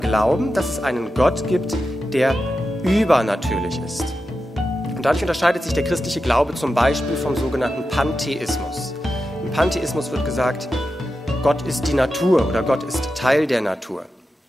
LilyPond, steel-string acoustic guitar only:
\new Staff \with { instrumentName = "Steel-string acoustic guitar" } { \time 4/4 \key d \major \tempo 4 = 107 << { <d a d' fis'>8 d'8 e'16 fis'16 d'8 a8 d'4 a8 | <e a cis' e'>8 cis'8 e'8 cis'8 a8 b16 cis'8. a8 | r8 cis'8 e'8 cis'8 a8 cis'4 a8 | r1 |
r1 | r1 | } \\ { d,4 d4. a,4. | a,4 e4. e,4. | a,4 e4. e,4. | r1 |
r1 | r1 | } >> }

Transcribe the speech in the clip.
glauben, dass es einen Gott gibt, der übernatürlich ist. Und dadurch unterscheidet sich der christliche Glaube zum Beispiel vom sogenannten Pantheismus. Im Pantheismus wird gesagt, Gott ist die Natur oder Gott ist Teil der Natur.